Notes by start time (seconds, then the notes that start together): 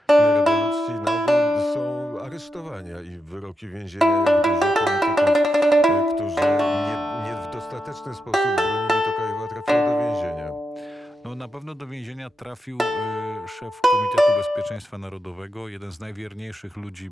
0.09 D4
0.46 E4
1.07 E4
1.28 D4
4.01 E4
4.26 D4
4.44 E4
4.62 G4
4.76 A4
4.87 G4
5.02 E4
5.17 D4
5.27 D4
5.35 D4
5.45 D4
5.54 D4
5.62 D4
5.72 D4
5.84 E4
6.37 D3
6.42 D4
6.59 A3
8.34 G4
8.58 A4
8.90 A4
9.68 D3 D4
12.80 A4
13.84 B4
14.18 D5